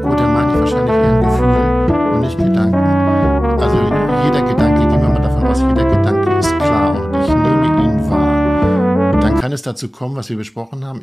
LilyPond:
<<
  \new Staff \with { instrumentName = "Grand piano" } { \time 4/4 \key d \major \tempo 4 = 178 <fis fis' fis''>4 <fis fis' fis''>8 <a a' b'>4 <a a' b'>4 <fis fis' fis''>8~ | <fis fis' fis''>8 <a a' b'>4 <e e' e''>8 <gis gis' b'>8 <e e' e''>8 <e e' e''>4 | <dis dis' dis''>4 <dis dis' dis''>8 <fis fis' ais'>4 <fis fis' ais'>4 <d d' d''>8~ | <d d' d''>8 <f f' g'>4 <d d' d''>8 <f f' g'>8 <d d' d''>8 <d d' d''>4 |
<c c' c''>4 <c c' c''>8 <e e' g'>4 <e e' g'>4 <d d' d''>8~ | <d d' d''>8 <g g' b'>4 <ees ees' ees''>8 <g g' bes'>8 <ees ees' ees''>8 <des ees' ees''>4 | <fis fis' fis''>4 <fis fis' fis''>8 <a a' b'>4 <a a' b'>4 <eis d' e''>8 | }
  \new Staff \with { instrumentName = "Trombone" } { \time 4/4 \key d \major d'2 b8 a4 a8 | b4. d'4 r4. | cis'2 ais8 gis4 gis8 | b4. d'4 r4. |
b8 c'8 e'4 g'8 fis'8 e'8 d'8~ | d'8 r8 cis'8 ees'2 r8 | d'2 b8 cis'8 d'8 e'8 | }
  \new Staff \with { instrumentName = "Upright bass" } { \clef bass \time 4/4 \key d \major d,4. d,4. b,,4~ | b,,4. e,4. fis,4~ | fis,4. cis,4. g,,4~ | g,,4. d,4. c,4~ |
c,4. g,4. e,4~ | e,4. ees,4. d,4~ | d,4. fis,4. cis,4 | }
>>